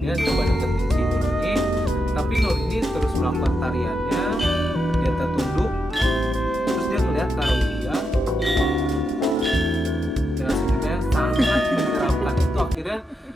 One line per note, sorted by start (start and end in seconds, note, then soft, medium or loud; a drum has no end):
0.00 0.23 D2 medium
0.00 0.29 D3 medium
0.00 0.29 F#3 medium
0.00 0.29 A3 medium
0.00 0.29 C4 medium
0.00 0.30 D4 medium
0.00 0.29 E4 medium
0.00 0.29 G4 soft
0.15 closed hi-hat medium
0.23 0.30 A4 medium
0.27 0.45 F#1 medium
0.27 0.81 E3 medium
0.27 0.82 G#3 medium
0.27 0.82 A#3 medium
0.27 0.83 C#4 medium
0.27 0.83 F#4 medium
0.27 0.80 A#4 medium
0.27 snare medium
0.46 0.58 G#1 medium
0.46 kick medium
0.46 closed hi-hat soft
0.60 0.87 F#1 medium
0.60 closed hi-hat medium
0.79 0.92 B4 medium
0.79 closed hi-hat soft
0.90 1.35 B1 loud
0.90 1.45 G3 medium
0.90 1.46 A3 medium
0.90 1.46 B3 medium
0.90 1.47 D#4 medium
0.90 1.22 D#5 loud
0.90 kick medium
0.90 closed hi-hat medium
0.95 1.01 E4 medium
1.01 1.50 F#4 medium
1.11 closed hi-hat soft
1.21 1.88 D#5 loud
1.21 snare soft
1.21 closed hi-hat soft
1.42 muted fingered electric bass stroke soft
1.42 closed hi-hat soft
1.54 2.58 G3 medium
1.54 2.59 A3 medium
1.54 2.59 B3 medium
1.54 2.59 D#4 medium
1.54 2.60 G4 medium
1.54 snare loud
1.73 snare soft
1.73 closed hi-hat soft
1.77 muted fingered electric bass stroke soft
1.87 2.42 C2 medium
1.87 2.51 B4 medium
1.87 kick medium
1.87 closed hi-hat medium
2.08 closed hi-hat soft
2.18 closed hi-hat medium
2.36 kick medium
2.36 closed hi-hat soft
2.50 2.78 B1 medium
2.50 kick medium
2.50 closed hi-hat medium
2.70 closed hi-hat medium
2.82 3.31 G4 medium
2.82 snare medium
3.01 muted fingered electric bass stroke soft
3.01 kick medium
3.01 closed hi-hat soft
3.14 3.86 E2 medium
3.14 3.94 G3 medium
3.14 3.94 B3 medium
3.14 3.95 D4 medium
3.14 3.95 E4 medium
3.14 3.96 F#4 medium
3.14 closed hi-hat medium
3.34 3.46 A4 medium
3.34 closed hi-hat soft
3.46 4.38 B4 medium
3.46 kick loud
4.00 muted fingered electric bass stroke soft
4.10 5.13 G3 medium
4.10 5.14 B3 medium
4.10 5.14 D4 medium
4.10 5.15 E4 medium
4.10 5.15 F#4 medium
4.10 snare medium
4.31 muted fingered electric bass stroke soft
4.31 snare soft
4.43 4.70 E2 medium
4.43 4.77 D5 medium
4.43 kick medium
4.75 5.08 E3 medium
4.75 5.41 B4 medium
4.94 kick medium
5.06 5.39 E2 medium
5.06 kick medium
5.38 5.66 D2 medium
5.38 5.92 G4 medium
5.38 snare loud
5.58 kick medium
5.71 5.87 E1 medium
5.91 6.04 A4 medium
6.02 6.46 A1 medium
6.02 6.56 G3 medium
6.02 6.56 A3 medium
6.02 6.57 C4 medium
6.02 6.57 E4 medium
6.02 6.33 C5 medium
6.02 kick medium
6.02 closed hi-hat medium
6.06 6.58 G4 medium
6.23 closed hi-hat soft
6.33 7.00 C5 medium
6.33 closed hi-hat soft
6.54 muted fingered electric bass stroke soft
6.54 closed hi-hat soft
6.66 7.70 G3 medium
6.66 7.69 A3 medium
6.66 7.70 C4 medium
6.66 7.71 E4 medium
6.66 7.71 F#4 medium
6.66 snare medium
6.84 muted fingered electric bass stroke soft
6.84 closed hi-hat soft
6.98 7.62 B1 medium
6.98 7.62 A4 medium
6.98 kick medium
6.98 closed hi-hat medium
7.18 closed hi-hat soft
7.30 closed hi-hat medium
7.48 kick medium
7.48 closed hi-hat soft
7.61 7.89 A1 medium
7.61 kick medium
7.61 closed hi-hat medium
7.81 closed hi-hat soft
7.94 8.14 B4 soft
7.94 8.13 E5 medium
7.94 snare medium
8.12 8.27 G1 medium
8.12 8.26 G4 medium
8.12 8.25 C5 medium
8.12 kick medium
8.12 closed hi-hat soft
8.26 8.59 A1 medium
8.26 8.45 F#4 medium
8.26 8.45 B4 medium
8.26 closed hi-hat medium
8.46 8.57 D4 soft
8.46 8.76 G4 medium
8.46 closed hi-hat soft
8.56 9.01 D2 loud
8.56 9.11 A3 medium
8.56 9.11 C4 medium
8.56 9.12 D4 medium
8.56 9.12 E4 medium
8.56 9.13 F#4 medium
8.56 kick medium
8.56 closed hi-hat medium
8.78 closed hi-hat soft
8.89 snare soft
8.89 closed hi-hat medium
9.09 muted fingered electric bass stroke soft
9.09 closed hi-hat soft
9.21 10.24 A3 medium
9.21 10.24 C4 medium
9.21 10.25 D4 medium
9.21 10.25 E4 medium
9.21 10.26 A4 medium
9.21 snare loud
9.39 muted fingered electric bass stroke soft
9.39 snare soft
9.39 closed hi-hat soft
9.54 10.08 E2 medium
9.54 kick medium
9.54 closed hi-hat medium
9.74 closed hi-hat soft
9.85 closed hi-hat medium
10.02 closed hi-hat soft
10.16 10.44 D2 medium
10.16 kick medium
10.16 closed hi-hat medium
10.37 closed hi-hat medium
10.49 10.66 F#1 medium
10.49 11.03 G#3 medium
10.49 11.03 A#3 medium
10.49 11.04 C#4 medium
10.49 11.04 E4 medium
10.49 11.05 F#4 medium
10.49 11.04 A#4 medium
10.49 snare loud
10.68 10.79 G#1 medium
10.68 kick medium
10.68 closed hi-hat soft
10.82 11.13 F#1 medium
10.82 closed hi-hat medium
11.01 11.16 B4 medium
11.01 closed hi-hat soft
11.12 11.56 B1 loud
11.12 11.66 G3 medium
11.12 11.67 A3 medium
11.12 11.67 B3 medium
11.12 11.68 D#4 medium
11.12 11.68 F#4 medium
11.12 11.46 D#5 loud
11.12 kick loud
11.12 closed hi-hat medium
11.33 closed hi-hat soft
11.44 12.11 D#5 medium
11.44 closed hi-hat medium
11.65 muted fingered electric bass stroke soft
11.65 closed hi-hat soft
11.76 12.75 G3 medium
11.76 12.75 A3 medium
11.76 12.75 B3 medium
11.76 12.75 D#4 medium
11.76 11.86 E4 medium
11.76 snare medium
11.86 12.75 F#4 medium
11.95 muted fingered electric bass stroke soft
11.95 snare soft
11.95 closed hi-hat soft
12.09 12.63 C2 medium
12.09 12.73 B4 medium
12.09 kick medium
12.09 closed hi-hat medium
12.29 closed hi-hat soft
12.40 closed hi-hat medium
12.58 kick medium
12.58 closed hi-hat soft
12.71 closed hi-hat medium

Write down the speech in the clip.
Dia coba deketin si Nur ini, tapi Nur ini terus melakukan tariannya. Dia tertunduk, terus dia ngeliat ke arah Widya, dengan senyumnya yang sangat menyeramkan itu akhirnya